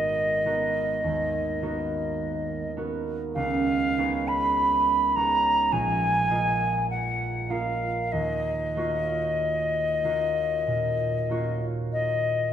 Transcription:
Already playing: G#1 A#3 B3 D#4 F#4 A#4 D#5
0.45 B3 D#4 F#4 A#4
1.04 D#2
1.62 B3 D#4 F#4 A#4
2.77 B3 D#4 F#4 A#4
3.35 C#2 F5
3.98 B3 D#4 G#4 C#5
4.28 B5
5.16 B3 D#4 G#4 C#5 A#5
5.72 A#1 G#5
6.29 A#3 F4 A#4 D#5
6.90 F#5
7.50 A#3 F4 A#4 D#5 F5
8.12 D#2 D#5
8.76 A#3 F4 F#4 C#5
10.04 A#3 F4 F#4 C#5
10.67 A#2
11.29 A#3 F4 F#4 C#5
11.92 D#5

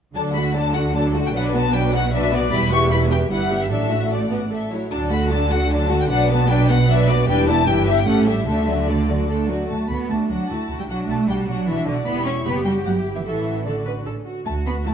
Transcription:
0.14 D2 D3 F#3 D4 A4 D5 A5
0.34 A3 F#4 F#5 B5
0.54 F#3 D4 A4 D5 A5
0.74 A3 F#4 F#5
0.94 F#3 D4 A4 D5 A5
1.14 A3 F#4 F#5
1.26 G5
1.33 B1 B2 F#3 D4 B4 D5 F#5
1.54 B3 F#4 B4 A5
1.73 F#3 D4 B4 D5 G5
1.93 B3 F#4 B4 F#5
2.12 F#3 D4 B4 D5 E5
2.32 B3 F#4 B4 D5
2.51 E1 E2 G3 E4 B4 B5
2.71 B3 G4 E5 C#6
2.90 G3 E4 B4 B5
3.10 B3 G4 E5 G5
3.30 G1 G2 G3 E4 B4 F#5
3.50 B3 G4 E5
3.62 E5
3.70 A1 A2 F#3 D4 A4 D5 E5
3.90 A3 F#4 F#5
4.10 A3 A4 D5
4.30 B3 F#4 F#5
4.50 A3 A4 E5
4.71 F#3 E4 C#5
4.91 D2 D3 F#3 D4 A4 D5 A5
5.10 A3 F#4 F#5 B5
5.30 F#3 D4 A4 D5 A5
5.50 A3 F#4 F#5
5.69 F#3 D4 A4 D5 A5
5.89 A3 F#4 F#5
6.00 G5
6.09 B1 B2 F#3 D4 B4 D5 F#5
6.29 B3 F#4 B4 A5
6.49 F#3 D4 B4 D5 G5
6.68 B3 F#4 B4 F#5
6.88 F#3 D4 B4 D5 E5
7.08 B3 F#4 B4 D5
7.27 E1 E2 G3 D4 G4 B4 G5
7.47 B3 E4 D5 A5
7.65 G1 G2 E3 E4 G4 B4 G5
7.86 G3 E4 G4 E5
7.97 G5
8.06 A1 A2 A3 C#4 G4 A4 F#5
8.26 G3 A3 E4 G4 E5
8.46 D2 D3 A3 D4 A4 E5
8.68 F#3 A3 F#4 D5
8.88 A3 D4 A4 D5
9.08 F#3 A3 F#4 D5
9.29 A3 D4 A4
9.48 F#3 A3 F#4 D5
9.69 D2 A3 F#4 A5
9.89 D2 B3 F#4 B5
10.09 D2 A3 D4 F#4 A5
10.29 D2 F#3 F#4 F#5
10.49 D2 A3 E4 F#4 A5
10.69 D2 F#4
10.79 G3 G5
10.88 B1 F#3 D4 F#4 F#5
11.08 B1 A3 F#4 A5
11.27 B1 G3 D4 F#4 G5
11.47 B1 F#3 F#4 F#5
11.67 B1 E3 F#4 E5
11.87 B1 D3 F#4 D5
12.06 E1 B3 E4 G4 B5
12.25 C#4 C#6
12.45 F#1 B3 G4 B5
12.65 G3 F#4 G5
12.85 G1 F#3 E4 F#5
13.15 E3 E5
13.25 A1 E3 F#4 A4 E5
13.65 D3 F#4 A4 D5
13.86 B4
14.05 A1 C#4 A4
14.25 F#4
14.45 D2 A3 F#4 A5
14.66 B3 B5
14.86 A3 E4 F#4 A5

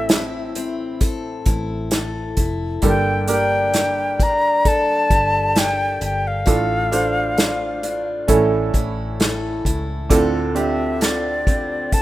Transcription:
Already playing: A1 A2 E3 A3 C4 E4 A4 E5
0.09 E4, snare, closed hi-hat
0.55 C4, closed hi-hat
1.01 A4, kick, closed hi-hat
1.46 A1 E4, kick, closed hi-hat
1.91 A4, snare, closed hi-hat
2.37 F1 E4, kick, closed hi-hat
2.82 G1 G2 D3 G3 A#3 D4 G4 A4, kick, closed hi-hat
2.87 G5
3.28 A#3 D4 G4 A#4, closed hi-hat
3.33 G5
3.74 G4, snare, closed hi-hat
4.20 D4 A#5, kick, closed hi-hat
4.65 A4 A5, kick, closed hi-hat
5.10 G1 G4, kick, closed hi-hat
5.56 A4 G5, snare, closed hi-hat
6.01 G1 G4 G5, closed hi-hat
6.27 F5
6.46 A1 A2 A3 D4 F4 A4, kick, closed hi-hat
6.92 A3 D4 F4 C5, closed hi-hat
7.38 F4, snare, closed hi-hat
7.83 D4, closed hi-hat
8.28 A1 A2 E3 A3 C#4 E4 A4, kick, closed hi-hat
8.74 A1 E4, kick, closed hi-hat
9.20 A4, snare, closed hi-hat
9.65 C#2 E4, kick, closed hi-hat
10.09 D2 A2 D3 C4 D4 F4 A4, kick, closed hi-hat
10.55 C4 D4 F4 G4 E5, closed hi-hat
11.01 F4 D5, snare, closed hi-hat, tambourine
11.47 C4, kick, closed hi-hat
11.92 A4 A5, kick, closed hi-hat

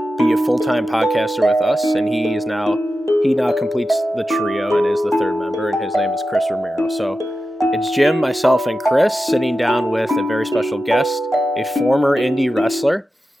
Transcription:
Already playing: D4 F#4 A4 D5 A5
0.19 D#4 B5
0.60 A4
1.01 B4 A5
1.42 D#5 F#5
1.83 D#4
2.25 A4
2.66 E4
3.08 G#4
3.48 D5
3.90 E5
4.30 E4 D6
4.70 G#4 B5
5.12 E4 A5
5.54 A4
5.73 G5
5.94 D5 F#5
6.35 E5
6.78 E4
7.20 A4
7.61 E4 F#5
8.05 F#4
8.44 D5 B5
8.85 E5 A5
9.28 E4
9.68 F#4 A5
10.09 D4 B5
10.52 F#4
10.91 B4 A5
11.32 D5 F#5
11.76 D4
12.17 F#4
12.57 E4

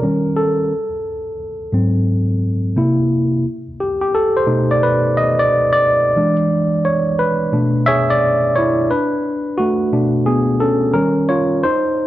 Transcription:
Already playing: A#4
0.02 D#3 G3 C#4
0.36 A4
1.72 G#2 F#3 C4
2.76 C3 A#3 E4
3.80 G4
4.01 G4
4.15 A4
4.37 C5
4.46 B2 A3 D#4
4.71 D5
4.83 B4
5.17 D#5
5.39 D5
5.73 D5
6.16 E3 G#3 D4
6.85 C#5
7.19 B4
7.52 B2 A3 D4
7.86 G#4 C#5 E5
8.10 D5
8.56 E4 C#5
8.91 D4 B4
9.58 A3 F#4
9.93 B2 A3 D4
10.26 B3 G#4
10.60 C#4 A4
10.93 D#3 G3 C#4 A#4
11.29 F4 C#5
11.63 D#4 C5

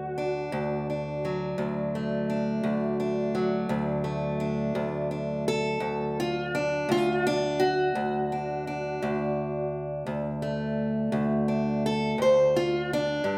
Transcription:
Already playing: D2 F#3 F#4
0.18 D4
0.52 D2
0.90 D4
1.25 F#3
1.58 D2
1.95 A3
2.30 D4
2.63 D2
3.00 D4
3.35 F#3
3.69 D2
4.04 A3
4.40 D4
4.75 D2
5.11 D4
5.48 A4
5.80 D2
6.20 F4
6.55 D4
6.89 D2 F4
7.27 D4
7.60 F#4
7.95 D2
8.32 D4
8.67 D4
9.02 D2
10.06 D2
10.42 A3
11.12 D2
11.48 D4
11.86 A4
12.18 D2 C5
12.56 F4
12.93 D4
13.24 G2

